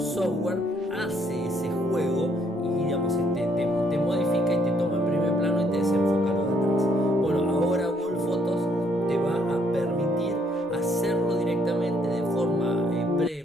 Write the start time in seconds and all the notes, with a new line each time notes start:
Already playing: D3 D4
0.13 A#2 G3 F#4
0.33 D#4
0.53 F#4
0.73 G4
0.94 A2 F3 C4 A4
1.73 G4
2.53 F3 C4 F4
3.36 A#2 F3 D4 D5
4.15 C5
4.88 A2 F3 D4
5.68 G2 G3 D4 A#4
6.44 C3 G3 D#4 A4
7.06 G4
7.23 F2 F3 D#4 A4
8.10 A#2 F3 D4 A#4
8.99 G4
9.44 F4
9.87 D#4 C5
10.29 D4
10.71 A#2 F3 D4 A#4
11.88 A4
12.26 G4
13.07 D3 F4